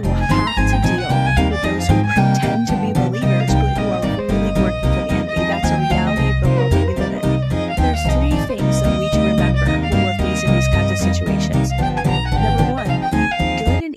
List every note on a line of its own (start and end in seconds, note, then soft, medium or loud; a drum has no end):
0.03 0.28 F1 medium
0.03 0.22 F3 medium
0.03 0.22 C4 medium
0.03 0.23 D#4 medium
0.03 0.23 G#4 medium
0.21 0.33 G#5 medium
0.29 0.44 G1 medium
0.29 0.40 F3 medium
0.29 0.40 C4 medium
0.29 0.41 D#4 loud
0.29 0.41 G#4 loud
0.29 0.49 C6 loud
0.47 0.59 A#5 loud
0.56 0.82 G#1 medium
0.56 0.75 F3 medium
0.56 0.76 C4 medium
0.56 0.76 D#4 medium
0.56 0.76 G#4 medium
0.56 0.74 G#5 loud
0.73 0.85 G5 medium
0.82 1.08 A#1 loud
0.82 0.94 F3 medium
0.82 0.94 C4 loud
0.82 0.94 D#4 loud
0.82 0.94 G#4 medium
0.82 0.99 G#5 loud
1.00 1.12 F#5 medium
1.09 1.35 C2 medium
1.09 1.28 C3 medium
1.09 1.28 G3 medium
1.09 1.28 A#3 medium
1.09 1.28 D#4 medium
1.09 1.29 G4 medium
1.09 1.28 G5 loud
1.26 1.38 G#5 loud
1.36 1.62 D#2 loud
1.36 1.47 C3 loud
1.36 1.47 G3 medium
1.36 1.47 A#3 medium
1.36 1.48 D#4 loud
1.36 1.47 G4 loud
1.36 1.52 F5 medium
1.53 1.65 D5 loud
1.62 1.88 F2 loud
1.62 1.81 F3 medium
1.62 1.82 C4 medium
1.62 1.82 D#4 medium
1.62 1.82 G#4 medium
1.62 1.79 D#5 medium
1.80 1.91 F5 medium
1.89 2.15 G#2 loud
1.89 2.00 F3 medium
1.89 2.00 C4 medium
1.89 2.00 D#4 medium
1.89 2.00 G#4 medium
1.89 2.05 G5 medium
2.06 2.19 G#5 loud
2.16 2.42 C3 medium
2.16 2.34 C3 medium
2.16 2.35 G3 medium
2.16 2.35 A#3 medium
2.16 2.35 D#4 medium
2.16 2.35 G4 medium
2.16 2.70 G5 loud
2.42 2.68 A#2 medium
2.42 2.53 C3 medium
2.42 2.53 G3 loud
2.42 2.53 A#3 medium
2.42 2.53 D#4 loud
2.42 2.53 G4 loud
2.67 2.95 G2 loud
2.67 2.87 D3 medium
2.67 2.87 F3 medium
2.67 2.87 B3 medium
2.67 2.88 D4 medium
2.67 2.87 G4 medium
2.95 3.22 B2 medium
2.95 3.06 D3 medium
2.95 3.06 F3 medium
2.95 3.06 B3 medium
2.95 3.06 D4 medium
2.95 3.06 G4 medium
3.14 3.23 D5 medium
3.21 3.40 C3 medium
3.21 3.48 C3 medium
3.21 3.41 G3 medium
3.21 3.41 A#3 medium
3.21 3.41 D#4 medium
3.21 3.41 G4 medium
3.21 3.41 D#5 medium
3.40 3.50 F5 medium
3.47 3.75 C2 medium
3.47 3.59 C3 medium
3.47 3.59 G3 medium
3.47 3.59 A#3 medium
3.47 3.59 D#4 medium
3.47 3.59 G4 medium
3.47 3.80 G5 medium
3.75 4.02 A#1 medium
3.75 3.94 C3 medium
3.75 3.94 G3 medium
3.75 3.95 A#3 medium
3.75 3.95 D#4 medium
3.75 3.95 G4 medium
3.75 4.05 D#5 medium
4.02 4.17 G#1 medium
4.02 4.13 C3 medium
4.02 4.13 G3 medium
4.02 4.13 A#3 medium
4.02 4.14 D#4 medium
4.02 4.14 G4 medium
4.02 4.20 D5 medium
4.18 4.32 C5 medium
4.18 muted upright bass stroke soft
4.28 4.55 G1 medium
4.28 4.48 C3 medium
4.28 4.48 G3 medium
4.28 4.48 A#3 medium
4.28 4.48 D#4 medium
4.28 4.48 G4 medium
4.28 5.26 D#5 medium
4.55 4.82 A#1 medium
4.55 4.66 C3 medium
4.55 4.66 G3 medium
4.55 4.66 A#3 medium
4.55 4.67 D#4 medium
4.55 4.67 G4 medium
4.83 4.97 C2 medium
4.83 5.02 C3 medium
4.83 5.02 G3 medium
4.83 5.02 A#3 medium
4.83 5.02 D#4 medium
4.83 5.02 G4 medium
5.09 5.36 E2 medium
5.09 5.20 C3 medium
5.09 5.20 G3 medium
5.09 5.20 A#3 medium
5.09 5.20 D#4 medium
5.09 5.21 G4 medium
5.27 5.54 D#5 medium
5.36 5.62 F2 medium
5.36 5.55 F3 medium
5.36 5.55 C4 medium
5.36 5.55 D#4 medium
5.36 5.55 G#4 medium
5.52 5.65 F5 medium
5.62 5.89 D#2 loud
5.62 5.74 F3 medium
5.62 5.74 C4 medium
5.62 5.74 D#4 loud
5.62 5.74 G#4 medium
5.62 5.79 G#5 medium
5.80 5.93 G5 loud
5.90 6.16 D2 medium
5.90 6.09 F3 medium
5.90 6.08 C4 medium
5.90 6.09 D#4 medium
5.90 6.09 G#4 medium
5.90 6.06 F5 medium
6.06 6.41 D#5 medium
6.16 6.43 C2 medium
6.16 6.27 F3 medium
6.16 6.27 C4 medium
6.16 6.27 D#4 medium
6.16 6.28 G#4 medium
6.43 6.62 C3 medium
6.43 6.70 C3 medium
6.43 6.63 G3 medium
6.43 6.63 A#3 medium
6.43 6.63 D#4 medium
6.43 6.63 G4 medium
6.43 6.61 C5 medium
6.60 6.89 A#4 medium
6.70 6.96 F2 medium
6.70 6.81 C3 medium
6.70 6.81 G3 medium
6.70 6.82 A#3 medium
6.70 6.82 D#4 medium
6.70 6.82 G4 loud
6.88 6.98 C5 medium
6.96 7.12 D#2 medium
6.96 7.15 C3 medium
6.96 7.16 G3 medium
6.96 7.16 A#3 medium
6.96 7.16 D#4 medium
6.96 7.16 G4 medium
7.01 7.07 D5 medium
7.13 7.44 D#5 medium
7.13 muted upright bass stroke soft
7.23 7.50 C2 medium
7.23 7.34 C3 medium
7.23 7.34 G3 medium
7.23 7.34 A#3 medium
7.23 7.34 D#4 medium
7.23 7.34 G4 medium
7.42 7.52 D5 medium
7.50 7.77 F2 medium
7.50 7.69 F3 medium
7.50 7.69 C4 medium
7.50 7.70 D#4 medium
7.50 7.70 G#4 medium
7.50 7.67 D#5 medium
7.70 7.79 F5 medium
7.77 8.04 D#2 medium
7.77 7.88 F3 medium
7.77 7.88 C4 medium
7.77 7.88 D#4 medium
7.77 7.88 G#4 medium
7.77 7.94 G5 medium
7.96 8.10 F5 medium
8.04 8.30 C2 medium
8.04 8.23 F3 medium
8.04 8.23 C4 medium
8.04 8.23 D#4 medium
8.04 8.24 G#4 medium
8.09 8.33 D#5 medium
8.31 8.46 G#1 medium
8.31 8.41 F3 medium
8.31 8.41 C4 medium
8.31 8.42 D#4 medium
8.31 8.42 G#4 medium
8.31 8.47 D5 medium
8.48 8.54 C5 medium
8.48 muted upright bass stroke soft
8.58 8.84 C2 medium
8.58 8.77 C3 medium
8.58 8.77 G3 medium
8.58 8.77 A#3 medium
8.58 8.77 D#4 medium
8.58 8.77 G4 medium
8.58 9.51 D#5 loud
8.84 9.11 D#2 medium
8.84 8.95 C3 medium
8.84 8.95 G3 medium
8.84 8.95 A#3 medium
8.84 8.95 D#4 loud
8.84 8.95 G4 medium
9.12 9.37 D2 medium
9.12 9.30 C3 medium
9.12 9.31 G3 medium
9.12 9.31 A#3 medium
9.12 9.31 D#4 medium
9.12 9.31 G4 medium
9.38 9.64 C2 medium
9.38 9.48 C3 medium
9.38 9.48 G3 medium
9.38 9.48 A#3 medium
9.38 9.49 D#4 medium
9.38 9.49 G4 medium
9.56 9.65 D5 medium
9.65 9.91 D#2 medium
9.65 9.84 C3 medium
9.65 9.84 G3 medium
9.65 9.84 A#3 medium
9.65 9.84 D#4 medium
9.65 9.85 G4 medium
9.65 9.74 D#5 loud
9.84 9.93 F5 medium
9.92 10.18 G2 medium
9.92 10.02 C3 medium
9.92 10.02 G3 medium
9.92 10.02 A#3 medium
9.92 10.02 D#4 medium
9.92 10.03 G4 loud
9.92 10.18 F5 loud
10.18 10.45 D#2 medium
10.18 10.37 C3 medium
10.18 10.37 G3 medium
10.18 10.37 A#3 medium
10.18 10.38 D#4 medium
10.18 10.38 G4 medium
10.18 11.50 D#5 loud
10.45 10.71 C2 loud
10.45 10.57 C3 medium
10.45 10.57 G3 medium
10.45 10.57 A#3 medium
10.45 10.57 D#4 medium
10.45 10.57 G4 medium
10.72 10.98 G2 medium
10.72 10.91 C3 medium
10.72 10.91 G3 medium
10.72 10.91 A#3 medium
10.72 10.91 D#4 medium
10.72 10.91 G4 medium
10.99 11.25 F2 medium
10.99 11.10 C3 medium
10.99 11.10 G3 medium
10.99 11.10 A#3 medium
10.99 11.11 D#4 medium
10.99 11.11 G4 medium
11.26 11.51 D#2 medium
11.26 11.45 C3 medium
11.26 11.45 G3 medium
11.26 11.45 A#3 medium
11.26 11.45 D#4 medium
11.26 11.45 G4 medium
11.52 11.78 C2 medium
11.52 11.63 C3 medium
11.52 11.63 G3 medium
11.52 11.63 A#3 medium
11.52 11.63 D#4 medium
11.52 11.64 G4 medium
11.70 11.80 F5 medium
11.78 12.05 G1 medium
11.78 11.97 D3 medium
11.78 11.97 F3 medium
11.78 11.98 B3 medium
11.78 11.98 D4 medium
11.78 11.98 G4 medium
11.78 11.88 G5 loud
11.97 12.02 G#5 medium
12.04 12.31 B1 medium
12.04 12.16 D3 medium
12.04 12.16 F3 medium
12.04 12.16 B3 medium
12.04 12.16 D4 medium
12.04 12.16 G4 medium
12.09 12.27 A#5 loud
12.27 12.38 F#5 medium
12.31 12.58 G#1 medium
12.31 12.51 D3 medium
12.31 12.51 F3 medium
12.31 12.51 B3 medium
12.31 12.51 D4 medium
12.31 12.51 G4 medium
12.36 12.61 G5 loud
12.58 12.85 A#1 medium
12.58 12.69 D3 medium
12.58 12.69 F3 medium
12.58 12.70 B3 medium
12.58 12.70 D4 medium
12.58 12.70 G4 medium
12.78 12.82 D#5 medium
12.85 13.00 C2 medium
12.85 13.04 F3 medium
12.85 13.04 C4 medium
12.85 13.05 D#4 medium
12.85 13.05 G#4 medium
12.85 12.95 F5 loud
13.01 13.13 G5 medium
13.01 muted upright bass stroke soft
13.11 13.27 D2 medium
13.11 13.23 F3 medium
13.11 13.23 C4 medium
13.11 13.23 D#4 medium
13.11 13.23 G#4 loud
13.11 13.33 G#5 loud
13.28 13.68 F5 loud
13.28 muted upright bass stroke soft
13.39 13.66 D#2 medium
13.39 13.58 F3 medium
13.39 13.58 C4 medium
13.39 13.58 D#4 medium
13.39 13.59 G#4 medium
13.65 13.81 F2 medium
13.65 13.76 F3 medium
13.65 13.77 C4 medium
13.65 13.77 D#4 medium
13.65 13.77 G#4 medium